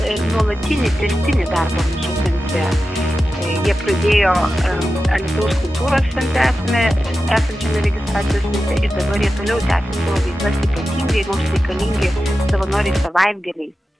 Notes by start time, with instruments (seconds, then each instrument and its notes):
Already playing: analog synth pad A#3 D#4 F#4, string section C#4 D#4 G#4 A#4 D#5
0.07 snare, closed hi-hat
0.17 fm bass E2, closed hi-hat, open hi-hat, cabasa
0.30 snare, closed hi-hat, cabasa
0.40 kick, closed hi-hat, cabasa
0.63 wobble bass C#2, open hi-hat, cabasa
0.76 fm bass D#2, cabasa
0.86 kick, snare, closed hi-hat, cabasa
1.00 wobble bass D#2, fm electric piano G#4
1.09 synth stab A#3 F#4 D#5, closed hi-hat, open hi-hat, cabasa
1.23 fm electric piano C#5, cabasa
1.33 fm bass D#2, fm electric piano C#5, kick, closed hi-hat, cabasa
1.46 fm bass D#2, fm electric piano D#5, closed hi-hat
1.56 fm electric piano D#5, closed hi-hat, open hi-hat, cabasa
1.69 fm bass D#2, closed hi-hat, cabasa
1.79 wobble bass D#2, kick, snare, closed hi-hat, cabasa
1.93 closed hi-hat
2.02 closed hi-hat, open hi-hat, cabasa
2.16 fm bass C#2, snare, closed hi-hat, cabasa
2.26 kick, closed hi-hat, cabasa
2.49 fm bass F#2, closed hi-hat, open hi-hat, cabasa
2.62 fm electric piano A#4, snare, cabasa
2.72 fm electric piano A#4, kick, snare, closed hi-hat, cabasa
2.95 fm bass D#2, synth stab A#3 F#4 D#5, closed hi-hat, open hi-hat, cabasa
3.09 closed hi-hat, cabasa
3.19 fm bass D#2, kick, closed hi-hat, cabasa
3.32 wobble bass F#2, snare, closed hi-hat
3.42 closed hi-hat, open hi-hat, cabasa
3.56 closed hi-hat, cabasa
3.65 kick, snare, closed hi-hat, cabasa
3.79 snare, closed hi-hat
3.88 fm bass E2, closed hi-hat, open hi-hat, cabasa
4.02 snare, closed hi-hat, cabasa
4.12 kick, closed hi-hat, cabasa
4.35 wobble bass C#2, open hi-hat, cabasa
4.49 fm bass D#2, cabasa
4.58 kick, snare, closed hi-hat, cabasa
4.72 wobble bass D#2, fm electric piano G#4
4.81 synth stab A#3 F#4 D#5, closed hi-hat, open hi-hat, cabasa
4.95 fm electric piano C#5, cabasa
5.05 fm bass D#2, fm electric piano C#5, kick, closed hi-hat, cabasa
5.18 fm bass D#2, closed hi-hat
5.28 closed hi-hat, open hi-hat, cabasa
5.42 fm bass D#2, fm electric piano C#5, closed hi-hat, cabasa
5.51 wobble bass D#2, kick, snare, closed hi-hat, cabasa
5.65 closed hi-hat
5.75 closed hi-hat, open hi-hat, cabasa
5.88 wobble bass D#2, snare, closed hi-hat, cabasa
5.98 kick, closed hi-hat, cabasa
6.11 fm bass D#2, closed hi-hat
6.21 fm electric piano A#4, closed hi-hat, open hi-hat, cabasa
6.34 fm electric piano A#4, snare, closed hi-hat, cabasa
6.44 kick, snare, closed hi-hat, cabasa
6.58 wobble bass F#2
6.68 synth stab A#3 F#4 D#5, closed hi-hat, open hi-hat, cabasa
6.81 fm bass D#2, closed hi-hat, cabasa
6.91 fm bass C#2, analog synth pad G#3 C#4 G#4, string section C#4, kick, closed hi-hat, cabasa
7.04 wobble bass E2, snare, closed hi-hat
7.10 string section G#4
7.14 closed hi-hat, open hi-hat, cabasa
7.28 closed hi-hat, cabasa
7.37 kick, snare, closed hi-hat, cabasa
7.51 snare, closed hi-hat
7.61 fm bass D#2, closed hi-hat, open hi-hat, cabasa
7.73 snare, closed hi-hat, cabasa
7.84 kick, closed hi-hat, cabasa
8.07 wobble bass B1, open hi-hat, cabasa
8.21 fm bass C#2, cabasa
8.30 kick, snare, closed hi-hat, cabasa
8.44 wobble bass C#2, fm electric piano G#4
8.54 synth stab G#3 E4 C#5, closed hi-hat, open hi-hat, cabasa
8.67 fm electric piano C#5, cabasa
8.77 fm bass C#2, fm electric piano C#5, kick, closed hi-hat, cabasa
8.90 fm bass C#2, fm electric piano D#5, closed hi-hat
9.00 fm electric piano D#5, closed hi-hat, open hi-hat, cabasa
9.14 fm bass C#2, closed hi-hat, cabasa
9.22 wobble bass C#2, kick, snare, closed hi-hat, cabasa
9.37 closed hi-hat
9.46 closed hi-hat, open hi-hat, cabasa
9.60 fm bass B1, snare, closed hi-hat, cabasa
9.70 kick, closed hi-hat, cabasa
9.93 fm bass E2, closed hi-hat, open hi-hat, cabasa
10.07 fm electric piano A#4, snare, cabasa
10.16 kick, snare, closed hi-hat, cabasa
10.40 fm bass C#2, synth stab G#3 E4 C#5, closed hi-hat, open hi-hat, cabasa
10.53 closed hi-hat, cabasa
10.63 fm bass C#2, kick, closed hi-hat, cabasa
10.76 wobble bass E2, snare, closed hi-hat
10.86 closed hi-hat, open hi-hat, cabasa
11.00 closed hi-hat, cabasa
11.09 kick, snare, closed hi-hat, cabasa
11.23 snare, closed hi-hat
11.33 fm bass D#2, closed hi-hat, open hi-hat, cabasa
11.46 closed hi-hat, cabasa
11.56 kick, snare, closed hi-hat, cabasa
11.69 snare
11.79 wobble bass B1, closed hi-hat, open hi-hat, cabasa
11.93 fm bass C#2, snare, cabasa
12.02 kick, snare, closed hi-hat, cabasa
12.16 wobble bass C#2, fm electric piano G#4
12.26 synth stab G#3 E4 C#5, closed hi-hat, open hi-hat, cabasa
12.39 fm electric piano C#5, cabasa
12.49 fm bass C#2, fm electric piano C#5, kick, closed hi-hat, cabasa
12.62 fm bass C#2, closed hi-hat
12.72 closed hi-hat, open hi-hat, cabasa
12.86 fm bass C#2, fm electric piano C#5, closed hi-hat, cabasa
12.95 wobble bass C#2, kick, snare, closed hi-hat, cabasa